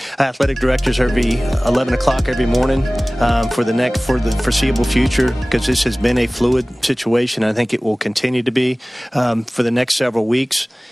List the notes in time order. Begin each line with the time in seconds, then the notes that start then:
0.42 F1 F3 F5, kick, closed hi-hat
0.53 F4, claves
0.78 closed hi-hat
0.84 D#5, cross-stick, closed hi-hat
1.06 G#3 C4 D#4 G5, claves
1.10 G4
1.19 G#3 C4
1.23 D#4, closed hi-hat
1.27 G4
1.31 closed hi-hat
1.53 kick
1.66 D#5, closed hi-hat
1.75 cross-stick, closed hi-hat
1.89 C5, kick, claves
1.96 F1
2.11 claves
2.19 F1, kick, closed hi-hat
2.33 claves
2.55 closed hi-hat
2.63 cross-stick, closed hi-hat
2.77 kick
2.83 G#3 C4 D#4 D#5, claves
2.87 G4
2.95 G#3 C4
2.99 D#4 G4, kick, closed hi-hat
3.07 closed hi-hat
3.29 F5, kick
3.43 closed hi-hat
3.51 cross-stick, closed hi-hat
3.87 C5
3.95 G#1 G#3, kick, closed hi-hat
4.05 D#4
4.09 C5, claves
4.17 A#4
4.32 closed hi-hat
4.39 cross-stick, closed hi-hat
4.59 A#3 C4 D#4, claves
4.64 G4
4.72 A#3 C4
4.76 D#4 G4, closed hi-hat
4.84 closed hi-hat
5.06 A#1, kick
5.20 closed hi-hat
5.28 cross-stick, closed hi-hat
5.42 kick, claves
5.49 G#1
5.64 claves
5.72 A#1 A#3, kick, closed hi-hat
5.86 claves
5.96 F4
6.07 G#4, closed hi-hat
6.16 cross-stick, closed hi-hat
6.30 kick
6.36 G#3 C4 D#4 F4, claves
6.48 G#3 C4
6.52 D#4 F4 D#5, kick, closed hi-hat
6.60 closed hi-hat
6.82 F1, kick
6.97 closed hi-hat
7.02 G#3 C4 D#4, cross-stick, closed hi-hat
7.06 F4